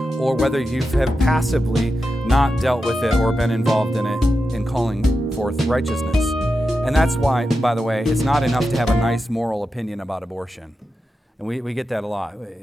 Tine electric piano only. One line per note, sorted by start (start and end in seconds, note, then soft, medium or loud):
0.00 1.17 A#3 medium
0.00 1.17 D#4 soft
0.00 1.18 G4 medium
0.00 1.18 C5 medium
1.19 3.08 A#3 medium
1.19 3.08 C#4 medium
1.19 3.09 F4 medium
1.19 3.09 A#4 medium
3.11 5.00 C4 medium
3.11 5.00 C#4 medium
3.11 5.00 F4 medium
3.11 5.01 A#4 medium
5.03 6.92 A#3 medium
5.03 6.92 D#4 medium
5.03 6.92 G4 medium
5.03 6.93 A#4 medium
6.94 8.83 A#3 medium
6.94 8.84 C#4 medium
6.94 8.84 F4 medium
6.94 8.85 A#4 medium
8.33 8.59 F5 medium
8.61 8.86 C#5 medium
8.88 9.13 A#3 medium
8.88 9.13 C#4 medium
8.88 9.13 F4 medium
8.88 9.13 A#4 medium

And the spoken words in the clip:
or whether you have passively not dealt with it or been involved in it in calling forth righteousness. And that's why, by the way, it's not enough to have a nice moral opinion about abortion. And we, we get that a lot